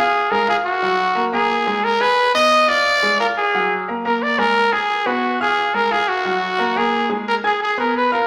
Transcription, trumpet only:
0.00 0.33 G#4 loud
0.31 0.48 A#4 loud
0.50 0.57 G#4 medium
0.66 1.29 F#4 loud
1.34 1.86 G#4 loud
1.84 2.03 A#4 loud
2.01 2.35 B4 loud
2.35 2.70 D#5 loud
2.69 3.19 D5 loud
3.20 3.27 A#4 loud
3.37 3.75 G#4 medium
4.06 4.24 A#4 loud
4.23 4.41 D5 loud
4.39 4.74 A#4 loud
4.73 5.08 G#4 medium
5.07 5.40 F#4 loud
5.42 5.76 G#4 loud
5.75 5.94 A#4 loud
5.92 6.10 G#4 loud
6.08 6.79 F#4 medium
6.78 7.10 G#4 medium
7.28 7.36 A#4 medium
7.46 7.61 G#4 medium
7.62 7.77 G#4 medium
7.80 7.95 A#4 medium
7.97 8.12 B4 medium
8.13 8.27 A#4 medium

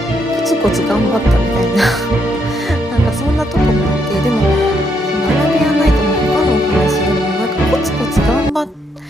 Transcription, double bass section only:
0.08 0.16 A#1 soft
0.67 0.75 A#1 medium
0.96 1.04 A#1 medium
1.25 1.33 A#1 medium
1.54 1.62 A#1 soft
1.83 1.91 A#1 medium
2.12 2.20 A#1 medium
2.41 2.49 A#1 medium
2.98 3.06 A#1 medium
3.27 3.35 A#1 medium
3.56 3.64 D2 medium
3.84 3.92 D2 medium
4.13 4.21 D2 medium
4.41 4.49 D2 medium
4.71 4.79 D2 medium
5.28 5.36 D2 medium
5.58 5.66 D2 medium
5.85 5.93 D2 medium
6.15 6.23 D2 medium
6.43 6.51 D2 medium
6.72 6.80 D2 medium
7.01 7.09 D2 medium
7.59 7.67 D2 medium
7.88 7.96 D2 medium
8.17 8.25 C#2 medium
8.46 8.49 C#2 medium

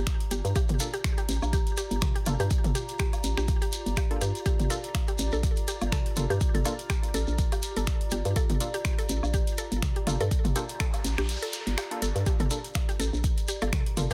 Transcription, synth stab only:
0.80 0.88 A#3 medium
0.80 0.88 D4 medium
0.80 0.88 F4 medium
0.80 0.88 A4 medium
2.26 2.34 A#3 medium
2.26 2.34 D4 medium
2.26 2.34 F4 medium
2.26 2.34 A4 loud
4.11 4.20 A#3 loud
4.11 4.20 D4 medium
4.11 4.20 F4 medium
4.11 4.20 A4 loud
4.70 4.78 A#3 medium
4.70 4.78 D4 medium
4.70 4.78 F4 medium
4.70 4.78 A4 medium
6.17 6.24 A#3 medium
6.17 6.24 D4 medium
6.17 6.24 F4 medium
6.17 6.24 A4 loud
6.65 6.73 A#3 loud
6.65 6.73 D4 medium
6.65 6.73 F4 loud
6.65 6.73 A4 loud
8.61 8.68 A#3 medium
8.61 8.68 D4 medium
8.61 8.68 F4 medium
8.61 8.68 A4 medium
10.07 10.14 A#3 medium
10.07 10.15 D4 medium
10.07 10.15 F4 medium
10.07 10.14 A4 loud
10.56 10.63 A#3 loud
10.56 10.63 D4 medium
10.56 10.63 F4 loud
10.56 10.63 A4 loud
11.91 12.01 A#3 loud
11.91 12.01 D4 medium
11.91 12.01 F4 medium
11.91 12.01 A4 loud
12.51 12.58 A#3 medium
12.51 12.58 D4 medium
12.51 12.58 F4 medium
12.51 12.58 A4 medium
13.97 14.05 A#3 medium
13.97 14.05 D4 medium
13.97 14.05 F4 medium
13.97 14.05 A4 loud

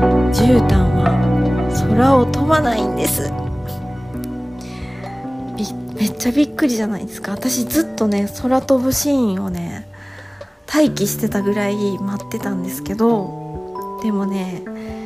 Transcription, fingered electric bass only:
0.00 0.34 B1 medium
0.37 1.03 F#1 medium
1.06 1.72 B1 medium
1.75 2.60 F#1 medium
2.63 3.10 B1 medium
3.13 3.79 F#1 medium
3.82 5.17 B1 medium
5.39 5.86 B1 medium
5.89 6.55 F#1 medium
6.58 7.24 B1 medium
7.26 8.11 F#1 medium
8.15 8.62 B1 medium
8.65 8.99 F#1 medium
8.99 9.34 D2 medium
9.34 9.84 B1 medium
9.88 10.01 D2 medium

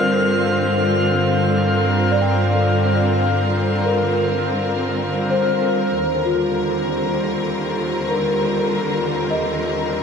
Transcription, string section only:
0.00 5.98 D3 medium
0.00 5.99 G3 medium
0.00 5.98 C4 medium
0.00 5.97 F4 medium
1.61 10.02 A#4 medium
5.96 10.02 D#2 medium
6.05 10.02 D3 medium
6.14 10.02 G3 medium
6.43 10.02 C4 medium
7.07 10.02 F4 medium

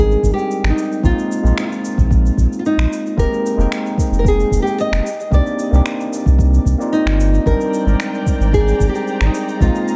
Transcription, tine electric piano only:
0.00 1.05 G3 medium
0.00 0.99 G#3 medium
0.00 1.03 C4 medium
0.00 1.05 D4 medium
0.00 1.04 D#4 medium
0.00 1.05 A#4 medium
0.00 1.00 D5 medium
1.03 1.40 G#3 medium
1.03 1.41 A#3 medium
1.03 1.41 C4 medium
1.03 1.41 D#4 medium
1.03 1.41 F4 medium
1.43 3.14 G#3 medium
1.43 3.14 A#3 medium
1.43 3.15 C4 medium
1.43 3.15 D#4 medium
1.47 3.16 F4 medium
3.17 3.55 G#3 medium
3.17 3.55 A#3 medium
3.17 3.55 C4 medium
3.17 3.55 D#4 medium
3.17 3.56 G4 medium
3.57 5.03 G#3 medium
3.57 5.04 A#3 medium
3.57 5.04 C4 medium
3.57 5.04 D#4 medium
3.61 5.05 G5 medium
5.31 5.69 A#3 medium
5.31 5.69 C4 medium
5.31 5.69 D4 medium
5.31 5.70 D#4 medium
5.31 5.70 G4 medium
5.71 6.76 A#3 medium
5.71 6.77 C4 medium
5.71 6.77 D4 medium
5.71 6.78 D#4 medium
5.75 6.78 G4 medium
6.78 7.42 A#3 medium
6.78 7.43 C4 medium
6.78 7.44 D#4 medium
6.78 7.43 D5 medium
6.82 7.44 F4 medium
7.46 7.83 G3 medium
7.46 7.84 C4 medium
7.46 7.84 D4 medium
7.46 7.84 D#4 medium
7.46 7.84 A#4 medium
7.85 9.56 G#3 medium
7.85 9.57 C4 medium
7.85 9.58 D#4 medium
7.85 9.58 A#4 medium
7.85 9.57 D5 medium
9.60 9.96 G#3 medium
9.60 9.96 A#3 medium
9.60 9.96 C4 medium
9.60 9.96 D#4 medium
9.60 9.96 F4 loud

